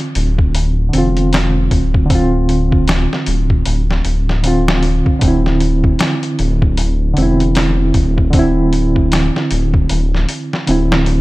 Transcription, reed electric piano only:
0, 0, Header, 1, 2, 480
1, 0, Start_track
1, 0, Key_signature, -1, "minor"
1, 0, Tempo, 779221
1, 1299, Time_signature, 4, 2, 24, 8
1, 6904, End_track
2, 0, Start_track
2, 0, Title_t, "Reed electric piano"
2, 0, Program_c, 0, 4
2, 0, Control_c, 0, 64, 127
2, 0, Note_on_c, 0, 50, 73
2, 0, Note_on_c, 0, 60, 64
2, 0, Note_on_c, 0, 65, 84
2, 541, Note_off_c, 0, 50, 0
2, 548, Note_on_c, 0, 50, 87
2, 556, Note_off_c, 0, 60, 0
2, 569, Note_off_c, 0, 65, 0
2, 575, Note_on_c, 0, 60, 82
2, 604, Note_on_c, 0, 65, 92
2, 1260, Note_off_c, 0, 50, 0
2, 1268, Note_on_c, 0, 50, 87
2, 1273, Note_off_c, 0, 60, 0
2, 1288, Note_off_c, 0, 65, 0
2, 1295, Note_on_c, 0, 60, 82
2, 1324, Note_on_c, 0, 65, 100
2, 2700, Note_off_c, 0, 50, 0
2, 2713, Note_off_c, 0, 60, 0
2, 2727, Note_on_c, 0, 50, 89
2, 2728, Note_off_c, 0, 65, 0
2, 2743, Note_on_c, 0, 60, 77
2, 2757, Note_on_c, 0, 65, 98
2, 2888, Note_off_c, 0, 50, 0
2, 2896, Note_off_c, 0, 60, 0
2, 2903, Note_off_c, 0, 65, 0
2, 3196, Note_on_c, 0, 50, 81
2, 3224, Note_on_c, 0, 60, 70
2, 3225, Control_c, 0, 64, 0
2, 3251, Note_on_c, 0, 64, 84
2, 3350, Control_c, 0, 64, 127
2, 4384, Note_off_c, 0, 50, 0
2, 4396, Note_on_c, 0, 50, 91
2, 4398, Note_off_c, 0, 60, 0
2, 4411, Note_off_c, 0, 64, 0
2, 4424, Note_on_c, 0, 60, 86
2, 4451, Note_on_c, 0, 64, 101
2, 5104, Note_off_c, 0, 50, 0
2, 5116, Note_on_c, 0, 50, 93
2, 5118, Note_off_c, 0, 60, 0
2, 5131, Note_off_c, 0, 64, 0
2, 5142, Note_on_c, 0, 60, 84
2, 5168, Note_on_c, 0, 64, 99
2, 6544, Note_off_c, 0, 50, 0
2, 6557, Note_off_c, 0, 60, 0
2, 6570, Note_off_c, 0, 64, 0
2, 6570, Note_on_c, 0, 50, 83
2, 6581, Note_on_c, 0, 60, 77
2, 6595, Note_on_c, 0, 64, 89
2, 6729, Note_off_c, 0, 50, 0
2, 6735, Note_off_c, 0, 60, 0
2, 6742, Note_off_c, 0, 64, 0
2, 6904, End_track
0, 0, End_of_file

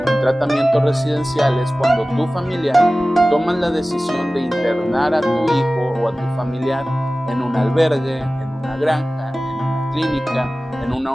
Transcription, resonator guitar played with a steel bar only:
0, 0, Header, 1, 2, 480
1, 0, Start_track
1, 0, Tempo, 684932
1, 21, Time_signature, 4, 2, 24, 8
1, 7669, End_track
2, 0, Start_track
2, 0, Title_t, "Resonator guitar played with a steel bar"
2, 0, Program_c, 0, 25
2, 48, Note_on_c, 0, 72, 91
2, 316, Note_off_c, 0, 72, 0
2, 347, Note_on_c, 0, 76, 81
2, 677, Note_off_c, 0, 76, 0
2, 677, Note_on_c, 0, 74, 81
2, 785, Note_off_c, 0, 74, 0
2, 972, Note_on_c, 0, 75, 95
2, 1286, Note_off_c, 0, 75, 0
2, 1286, Note_on_c, 0, 78, 97
2, 1756, Note_off_c, 0, 78, 0
2, 1756, Note_on_c, 0, 76, 97
2, 1919, Note_off_c, 0, 76, 0
2, 1922, Note_on_c, 0, 77, 101
2, 2005, Note_off_c, 0, 77, 0
2, 2215, Note_on_c, 0, 77, 96
2, 2855, Note_off_c, 0, 77, 0
2, 2865, Note_on_c, 0, 75, 86
2, 3160, Note_off_c, 0, 75, 0
2, 3163, Note_on_c, 0, 72, 81
2, 3631, Note_off_c, 0, 72, 0
2, 3660, Note_on_c, 0, 72, 66
2, 3834, Note_off_c, 0, 72, 0
2, 3837, Note_on_c, 0, 70, 73
2, 4600, Note_off_c, 0, 70, 0
2, 7024, Note_on_c, 0, 72, 68
2, 7195, Note_on_c, 0, 75, 77
2, 7215, Note_off_c, 0, 72, 0
2, 7659, Note_off_c, 0, 75, 0
2, 7669, End_track
0, 0, End_of_file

